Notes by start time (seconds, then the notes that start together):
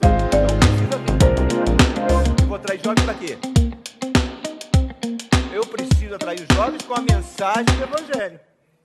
Already playing: G#3
0.02 G#1 C3 G#3 C4 D#4 F4 C5 F5, kick, closed hi-hat
0.19 muted clean electric guitar stroke, closed hi-hat
0.32 G#1 C4 D5, closed hi-hat
0.49 closed hi-hat
0.62 G#2 D#4, kick, snare, clap, closed hi-hat
0.78 closed hi-hat
0.91 muted clean electric guitar stroke, closed hi-hat
1.08 G#1 C4, closed hi-hat
1.20 A#1 G#3 C4 D4 F4 A#4 C5, kick, closed hi-hat
1.37 C2, closed hi-hat
1.50 G#3 A#3 F4 C5, closed hi-hat
1.67 A#1, closed hi-hat
1.79 kick, snare, clap, closed hi-hat
1.96 G#3 D4 F4 C5, closed hi-hat
2.09 C#2, muted clean electric guitar stroke, open hi-hat
2.25 A#3, closed hi-hat
2.38 C4, kick, closed hi-hat
2.68 muted clean electric guitar stroke, closed hi-hat
2.84 A#3, closed hi-hat
2.97 C4, kick, snare, clap, closed hi-hat
3.14 muted clean electric guitar stroke
3.27 closed hi-hat
3.43 C4, closed hi-hat
3.56 A#3, kick, closed hi-hat
3.72 muted clean electric guitar stroke
3.86 closed hi-hat
4.02 C4, closed hi-hat
4.15 kick, snare, clap, closed hi-hat
4.44 D#4, closed hi-hat
4.61 closed hi-hat
4.74 C4, kick, closed hi-hat
4.90 muted clean electric guitar stroke
5.03 A#3, closed hi-hat
5.20 closed hi-hat
5.33 C4, kick, snare, clap, closed hi-hat
5.62 muted clean electric guitar stroke, closed hi-hat
5.78 C4, closed hi-hat
5.91 kick, closed hi-hat
6.21 D#4, closed hi-hat
6.37 closed hi-hat
6.50 kick, snare, clap, closed hi-hat
6.67 D#4
6.80 muted clean electric guitar stroke, closed hi-hat
6.96 C4, closed hi-hat
7.09 F4, kick, closed hi-hat
7.38 muted clean electric guitar stroke, closed hi-hat
7.55 A#3, closed hi-hat
7.67 C4, kick, snare, clap, closed hi-hat
7.84 muted clean electric guitar stroke
7.98 closed hi-hat
8.13 C4, closed hi-hat